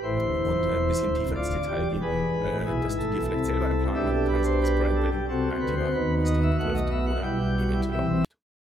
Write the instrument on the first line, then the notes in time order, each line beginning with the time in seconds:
pipe organ
0.02 A1 A2 E4 C5
0.19 D1 D2
0.36 E1 E2
0.54 F1 F2
0.69 E1 E2
1.01 D1 D2
1.18 C1 C2
1.35 D1 D2 F4 D5
1.68 E1 E2 G4
1.84 F1 F2
2.01 E1 E2 G#4 B4
2.33 G#1 G#2
2.49 A1 A2
2.66 B1 B2 E4 G#4
2.82 G#1 G#2
2.97 A1 A2 A4
3.13 B1 B2
3.30 C2 C3 E4
3.94 B1 B2 D4 G4 E5
4.13 A4
4.28 B4
4.44 C5
4.61 B4
4.95 A4
5.11 G4
5.28 C2 C3 C4 F#4 A4
5.60 D2 D3 B4
5.77 C5
5.94 D#2 D#3 B3 B4
6.25 D#5
6.43 E5
6.59 B1 B2 A3 F#5
6.75 D#5
6.91 B3 E5
7.06 F#5
7.23 B1 B2 G3 E4 G5
7.40 G4
7.57 F#4
7.74 E4
7.92 C2 C3 E3 G4 E5
8.07 C4